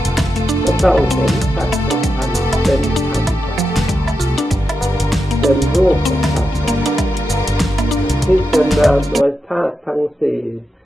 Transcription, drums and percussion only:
0.05 closed hi-hat, shaker
0.18 kick, snare, closed hi-hat, low woodblock, shaker
0.36 closed hi-hat, shaker
0.49 tabla tin, shaker
0.67 closed hi-hat, shaker
0.79 kick, closed hi-hat, shaker
0.98 tabla na, tabla ge, low woodblock
1.10 tabla tin, shaker
1.28 snare, closed hi-hat, tabla ge, shaker
1.42 kick, closed hi-hat, shaker
1.60 shaker
1.73 low woodblock, shaker
1.91 closed hi-hat, tabla na, shaker
2.03 kick, closed hi-hat, shaker
2.22 closed hi-hat, shaker
2.34 tabla na, shaker
2.53 closed hi-hat, low woodblock, shaker
2.65 kick, snare, closed hi-hat, shaker
2.84 closed hi-hat, shaker
2.96 tabla tin, tabla ge, shaker
3.14 closed hi-hat, shaker
3.27 kick, closed hi-hat, low woodblock, shaker
3.46 tabla ge
3.58 tabla na, tabla tin, shaker
3.76 snare, closed hi-hat, tabla tin, shaker
3.89 kick, closed hi-hat, tabla ge, shaker
4.07 low woodblock, shaker
4.21 shaker
4.38 closed hi-hat, tabla na, shaker
4.51 kick, closed hi-hat, shaker
4.69 closed hi-hat, low woodblock
4.81 tabla na, shaker
5.00 closed hi-hat, shaker
5.13 kick, snare, closed hi-hat, shaker
5.31 closed hi-hat, shaker
5.44 tabla tin, low woodblock, shaker
5.62 closed hi-hat, shaker
5.75 kick, closed hi-hat, shaker
5.92 tabla na, tabla ge
6.05 tabla tin, shaker
6.23 snare, closed hi-hat, tabla ge, low woodblock, shaker
6.37 kick, closed hi-hat, shaker
6.55 shaker
6.68 shaker
6.86 closed hi-hat, tabla na, shaker
6.98 kick, closed hi-hat, low woodblock, shaker
7.17 closed hi-hat
7.29 tabla na, shaker
7.48 closed hi-hat, shaker
7.60 kick, snare, closed hi-hat, shaker
7.78 closed hi-hat, low woodblock, shaker
7.91 tabla tin, tabla ge, shaker
8.10 closed hi-hat, shaker
8.22 kick, closed hi-hat, shaker
8.39 tabla ge
8.52 tabla na, tabla tin, low woodblock, shaker
8.71 snare, closed hi-hat, tabla tin, shaker
8.83 kick, closed hi-hat, tabla ge, shaker
9.03 shaker
9.15 shaker

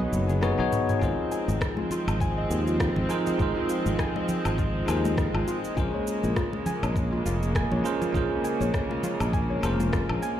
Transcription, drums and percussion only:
0.00 high tom
0.13 high tom, cabasa
0.29 mid tom, cabasa
0.43 cross-stick, mid tom, cabasa
0.72 mid tom, cabasa
0.89 mid tom, cabasa
1.02 kick, cabasa
1.32 cabasa
1.48 high conga, cabasa
1.61 kick, cross-stick, cabasa
1.77 high conga
1.91 low conga, cabasa
2.08 cabasa, low woodblock
2.20 kick, cabasa
2.51 cabasa
2.67 cabasa
2.80 kick, cross-stick, cabasa
2.96 low conga
3.10 cabasa
3.27 low conga, cabasa
3.39 kick, cabasa
3.69 cabasa
3.86 high conga, cabasa
3.99 kick, cross-stick, cabasa
4.16 high conga
4.29 low conga, cabasa
4.45 cabasa, low woodblock
4.58 kick, cabasa
4.88 cabasa, low woodblock
5.05 high conga, cabasa
5.18 kick, cross-stick, cabasa
5.35 low woodblock
5.48 cabasa
5.64 cabasa
5.77 kick, cabasa
6.07 cabasa
6.23 high conga, cabasa
6.36 kick, cross-stick, cabasa
6.53 high conga
6.66 low conga, cabasa
6.83 cabasa, low woodblock
6.96 kick, cabasa
7.26 cabasa
7.43 cabasa
7.55 kick, cross-stick, cabasa
7.72 low conga
7.85 cabasa
8.02 low conga, cabasa
8.14 kick, cabasa
8.45 cabasa
8.60 high conga, cabasa
8.74 kick, cross-stick, cabasa
8.91 high conga
9.03 low conga, cabasa
9.20 cabasa, low woodblock
9.33 kick, cabasa
9.63 cabasa, low woodblock
9.80 high conga, cabasa
9.93 kick, cross-stick, cabasa
10.09 low woodblock
10.23 cabasa

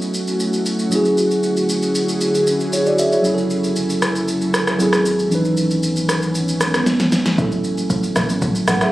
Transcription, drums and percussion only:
0.02 shaker
0.14 shaker
0.28 shaker
0.40 shaker
0.53 shaker
0.66 shaker
0.79 shaker
0.92 shaker
1.05 shaker
1.17 shaker
1.31 shaker
1.43 shaker
1.57 shaker
1.69 shaker
1.83 shaker
1.95 shaker
2.09 shaker
2.21 shaker
2.35 shaker
2.47 shaker
2.60 shaker
2.73 shaker
2.86 shaker
2.99 shaker
3.12 shaker
3.24 shaker
3.38 shaker
3.50 shaker
3.64 shaker
3.76 shaker
3.90 shaker
4.02 cross-stick, shaker
4.16 shaker
4.28 shaker
4.41 shaker
4.54 cross-stick, shaker
4.67 cross-stick, shaker
4.80 shaker
4.93 cross-stick, shaker
5.05 shaker
5.19 shaker
5.31 shaker
5.45 shaker
5.57 shaker
5.71 shaker
5.83 shaker
5.96 shaker
6.09 cross-stick, shaker
6.22 shaker
6.35 shaker
6.48 shaker
6.61 cross-stick, shaker
6.74 cross-stick, shaker
6.86 snare, shaker
7.00 snare, shaker
7.12 snare, shaker
7.26 snare, shaker
7.38 kick, low conga, shaker
7.52 high conga, shaker
7.64 shaker
7.78 high conga, shaker
7.90 kick, shaker
8.03 high conga, shaker
8.16 cross-stick, high conga, shaker
8.29 shaker
8.42 kick, low conga, shaker
8.55 shaker
8.68 cross-stick, high conga, shaker
8.81 cross-stick, shaker

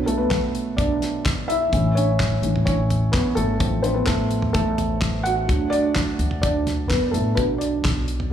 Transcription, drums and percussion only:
0.08 closed hi-hat
0.31 kick, snare, clap, closed hi-hat
0.55 closed hi-hat
0.78 kick, closed hi-hat
1.02 snare, closed hi-hat
1.26 kick, snare, clap, closed hi-hat
1.50 closed hi-hat
1.73 kick, closed hi-hat
1.97 closed hi-hat
2.20 kick, snare, clap, closed hi-hat
2.43 closed hi-hat
2.56 floor tom
2.67 kick, closed hi-hat
2.90 closed hi-hat, floor tom
3.14 kick, snare, clap, closed hi-hat
3.37 closed hi-hat
3.60 kick, closed hi-hat
3.84 closed hi-hat
4.07 kick, snare, clap, closed hi-hat
4.31 closed hi-hat
4.42 floor tom
4.54 kick, closed hi-hat
4.78 closed hi-hat, floor tom
5.02 kick, snare, clap, closed hi-hat
5.26 closed hi-hat
5.49 kick, closed hi-hat
5.73 closed hi-hat
5.95 kick, snare, clap, closed hi-hat
6.19 closed hi-hat
6.31 floor tom
6.43 kick, closed hi-hat
6.67 snare, closed hi-hat, floor tom
6.90 kick, snare, clap, closed hi-hat
7.14 closed hi-hat
7.37 kick, closed hi-hat
7.61 closed hi-hat
7.85 kick, snare, clap, closed hi-hat
8.08 closed hi-hat
8.20 floor tom

